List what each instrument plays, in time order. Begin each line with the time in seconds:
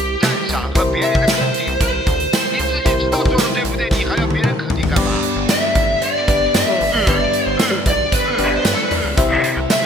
Already playing: analog synth bass C2, fm electric piano C3 E4 G4 A#4 C5, lead electric guitar G4
0.23 analog synth bass C3, snare, closed hi-hat, cowbell
0.49 analog synth bass C2, closed hi-hat
0.62 analog synth bass C#2
0.75 analog synth bass C2, fm electric piano C3 E4 G4 A#4 C5, kick, closed hi-hat, cowbell
1.01 fm electric piano E4 G4 A#4 C5, lead electric guitar E5, closed hi-hat
1.15 analog synth bass C3, kick
1.28 analog synth bass C3, lead electric guitar C5, snare, closed hi-hat, tambourine, cowbell
1.41 analog synth bass C3
1.54 closed hi-hat
1.67 analog synth bass C2, closed hi-hat
1.81 analog synth bass C2, lead electric guitar C5, kick, closed hi-hat, cowbell
2.07 analog synth bass D2, kick, closed hi-hat
2.20 closed hi-hat
2.33 snare, closed hi-hat, tambourine, cowbell
2.59 analog synth bass C#2, closed hi-hat
2.85 analog synth bass C2, fm electric piano C3 E4 G4 A#4 C5, kick, closed hi-hat, cowbell
3.12 fm electric piano D#4 G4 A#4 C5, closed hi-hat
3.18 fm electric piano E4
3.25 analog synth bass C2, kick
3.38 snare, closed hi-hat, tambourine, cowbell
3.65 analog synth bass A#1, closed hi-hat
3.91 analog synth bass C2, kick, snare, cowbell
4.17 analog synth bass C2, high tom
4.30 high tom
4.44 analog synth bass C3, mid tom, cowbell
4.70 analog synth bass C2, floor tom
4.83 analog synth bass G#1, floor tom
4.96 analog synth bass G1, distorted electric guitar G2 D3 G3, fm electric piano G2 B3 D4 G4 B4 D5, kick, crash, cowbell
5.23 closed hi-hat
5.36 analog synth bass G1
5.49 lead electric guitar E5, snare, closed hi-hat, tambourine, cowbell
5.75 analog synth bass A1, kick, closed hi-hat
6.01 distorted electric guitar G2 D3 G3, lead electric guitar D5, closed hi-hat, cowbell
6.27 analog synth bass G1, distorted electric guitar D3 G3, fm electric piano B3 D4 G4 B4 D5, kick, closed hi-hat
6.54 analog synth bass G2, lead electric guitar E5, snare, closed hi-hat, tambourine, cowbell
6.81 analog synth bass G1, open hi-hat
6.94 analog synth bass G#1
7.06 analog synth bass G1, distorted electric guitar G2 D3 G3, fm electric piano G2 B3 D4 G4 B4 D5, lead electric guitar D5, kick, closed hi-hat, cowbell
7.33 closed hi-hat
7.47 analog synth bass G1
7.59 snare, closed hi-hat, tambourine, cowbell
7.86 analog synth bass B1, lead electric guitar D5, kick, closed hi-hat
8.12 distorted electric guitar G2 D3 G3, lead electric guitar B4, kick, closed hi-hat, cowbell
8.38 analog synth bass G1, distorted electric guitar D3 G3, fm electric piano B3 D4 G4 B4 D5, closed hi-hat
8.56 lead electric guitar C5
8.65 analog synth bass G2, lead electric guitar B4, snare, closed hi-hat, tambourine, cowbell
8.74 lead electric guitar A4
8.83 lead electric guitar B4
8.91 analog synth bass E2, open hi-hat
9.04 analog synth bass C#2
9.17 analog synth bass C2, distorted electric guitar C3 G3 C4, fm electric piano C3 C4 E4 G4 C5 E5, kick, closed hi-hat, cowbell
9.44 closed hi-hat
9.57 analog synth bass C2
9.70 lead electric guitar E5, snare, closed hi-hat, tambourine, cowbell